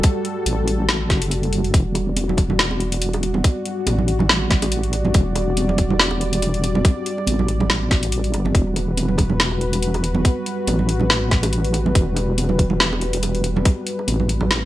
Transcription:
Already playing: G3 F#4 A4
0.03 kick, closed hi-hat
0.25 closed hi-hat
0.46 A1, closed hi-hat
0.68 closed hi-hat
0.89 snare
1.10 F#1, kick, snare, closed hi-hat
1.22 closed hi-hat
1.31 closed hi-hat
1.43 closed hi-hat
1.53 closed hi-hat
1.64 closed hi-hat
1.74 E1 D5, kick, closed hi-hat
1.95 closed hi-hat, high bongo
2.16 closed hi-hat, high conga
2.29 low conga
2.37 kick, closed hi-hat, high bongo
2.50 low conga
2.59 snare
2.71 high bongo, high conga
2.80 closed hi-hat
2.92 closed hi-hat
3.02 closed hi-hat
3.13 closed hi-hat, high bongo
3.23 closed hi-hat
3.34 high conga, low conga
3.44 kick, closed hi-hat, high bongo
3.66 closed hi-hat
3.86 A1, closed hi-hat, high bongo, high conga
3.98 low conga
4.08 closed hi-hat
4.19 high bongo, low conga
4.29 snare
4.41 high conga
4.51 kick, snare, closed hi-hat
4.62 closed hi-hat, high bongo
4.72 closed hi-hat
4.83 closed hi-hat
4.93 closed hi-hat, high bongo
5.05 high conga, low conga
5.14 E1, kick, closed hi-hat
5.35 closed hi-hat, high bongo
5.57 closed hi-hat, high conga
5.69 high bongo, low conga
5.78 kick, closed hi-hat
5.90 low conga
6.00 snare
6.11 high bongo, high conga
6.21 closed hi-hat
6.33 closed hi-hat
6.42 closed hi-hat, high bongo
6.54 closed hi-hat
6.64 closed hi-hat
6.75 high conga, low conga
6.85 kick, closed hi-hat, high bongo
7.06 closed hi-hat
7.18 high bongo
7.27 A1, closed hi-hat, high conga
7.39 low conga
7.48 closed hi-hat
7.60 high bongo, low conga
7.70 snare
7.83 high conga
7.91 kick, snare, closed hi-hat, high bongo
8.03 closed hi-hat
8.12 closed hi-hat
8.24 closed hi-hat
8.33 G1, closed hi-hat, high bongo
8.45 high conga, low conga
8.55 E1 B4, kick, closed hi-hat
8.76 closed hi-hat, high bongo
8.97 closed hi-hat, high conga
9.08 low conga
9.18 kick, closed hi-hat, high bongo
9.30 low conga
9.40 snare
9.50 high bongo, high conga
9.61 closed hi-hat
9.73 closed hi-hat
9.83 closed hi-hat
9.94 closed hi-hat, high bongo
10.04 closed hi-hat
10.15 high conga, low conga
10.25 kick, closed hi-hat, high bongo
10.46 closed hi-hat
10.67 A1, closed hi-hat, high bongo, high conga
10.79 low conga
10.89 closed hi-hat
11.00 high bongo, low conga
11.10 snare
11.21 high conga
11.31 kick, snare, closed hi-hat
11.43 closed hi-hat, high bongo
11.53 closed hi-hat
11.65 closed hi-hat
11.73 closed hi-hat, high bongo
11.86 high conga, low conga
11.95 E1, kick, closed hi-hat
12.16 closed hi-hat, high bongo
12.38 closed hi-hat, high conga
12.49 high bongo, low conga
12.59 kick, closed hi-hat
12.70 low conga
12.80 snare
12.92 high bongo, high conga
13.01 closed hi-hat
13.13 closed hi-hat
13.23 closed hi-hat, high bongo
13.35 closed hi-hat
13.44 closed hi-hat
13.56 high conga, low conga
13.65 kick, closed hi-hat, high bongo
13.87 closed hi-hat
13.99 high bongo
14.08 A1, closed hi-hat, high conga
14.20 low conga
14.29 closed hi-hat
14.41 high bongo, low conga
14.51 snare
14.62 high conga

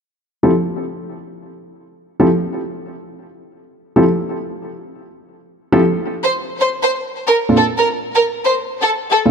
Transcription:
0.43 F3 C4 E4 G4 A4
2.20 F3 C4 E4 G4 A4
3.96 F3 C4 E4 G4 A4
5.72 F3 C4 E4 G4 A4
6.24 C5
6.61 C5
6.83 C5
7.27 A#4
7.49 A#2 C4 D4 F4 A4
7.57 A4
7.79 A#4
8.15 A#4
8.45 C5
8.82 A4
9.11 A4
9.26 A#2 C4 D4 F4 A4

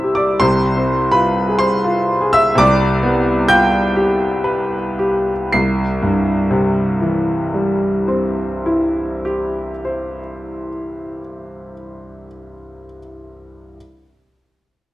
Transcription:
Already playing: C2 C3 C4 E4 G4 C5 E5 E6
0.04 G4
0.15 D5 D6
0.40 C2 C3 C5 C6
0.77 C4
1.12 F4 B4 B5
1.49 G#4
1.59 C5 C6
1.84 F4
2.21 G#4
2.33 E5 E6
2.55 C2 C3 D5 D6
3.03 B3
3.48 F4 G5 G6
3.96 G4
4.44 B4
4.99 G4
5.53 C2 C7
6.02 G2
6.51 C3
7.02 E3
7.54 G3
8.08 C4
8.66 E4
9.25 G4
9.85 C5

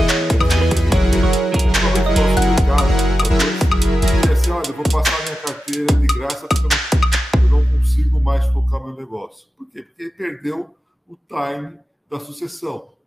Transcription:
Already playing: E3 B3 G#4 D#5
0.00 E1 E3 E4 G#4 D#5 F#5
0.09 C#5, clap, closed hi-hat
0.30 kick, closed hi-hat
0.40 E2 E3 E4 G#4 B4 D#5 G#5, high woodblock
0.50 E3 B3 G#4 D#5, clap, closed hi-hat
0.61 B4
0.71 E2 E3 E4 G#4 D#5 B5, kick, closed hi-hat
0.77 closed hi-hat
0.90 F#1 F#3 E4 G#4 A#4 C#5 F#5, kick, closed hi-hat
1.13 F#1 F#3 E4 G#4 A#4 F#5, closed hi-hat
1.23 F#1 F#3 E4 G#4 A#4 C#5 F#5
1.33 closed hi-hat
1.52 F#3 E4 G#4, kick, closed hi-hat
1.56 A#4, closed hi-hat
1.64 F#1 F#3 E4 G#4 A#4 F#5
1.75 clap, closed hi-hat
1.85 C#5
1.95 closed hi-hat
2.06 D#5
2.15 F#1 F#3 E4 G#4 A#4 G#5, closed hi-hat
2.37 F#1 F#3 E4 G#4 A#4 F#5, closed hi-hat
2.42 closed hi-hat
2.57 F#1 F#3 E4 G#4 A#4 F#5, kick, closed hi-hat
2.78 F#1 F#3 E4 G#4 A#4 A#5, closed hi-hat, high woodblock
2.89 F#1 F#3 E4 G#4 A#4 F#5
2.99 closed hi-hat
3.19 closed hi-hat, high woodblock
3.25 closed hi-hat
3.30 F#1 F#3 E4 G#4 A#4 E5
3.40 clap, closed hi-hat
3.61 kick, closed hi-hat
3.71 F#1 F#3 E4 G#4 A#4 E5, high woodblock
3.82 closed hi-hat
4.02 F#1 F#3 E4 G#4 A#4 A#5, closed hi-hat
4.08 closed hi-hat
4.13 F#1 F#3 E4 G#4 A#4 G#5
4.23 kick, closed hi-hat
4.44 closed hi-hat
4.64 closed hi-hat
4.85 kick, closed hi-hat
4.90 closed hi-hat
5.06 clap, closed hi-hat
5.27 closed hi-hat
5.47 closed hi-hat
5.68 closed hi-hat
5.73 closed hi-hat
5.88 kick, closed hi-hat
6.09 closed hi-hat, high woodblock
6.30 closed hi-hat
6.51 kick, closed hi-hat, high woodblock
6.56 closed hi-hat
6.71 clap, closed hi-hat
6.92 kick, closed hi-hat
7.02 high woodblock
7.13 clap, closed hi-hat
7.33 B1, kick

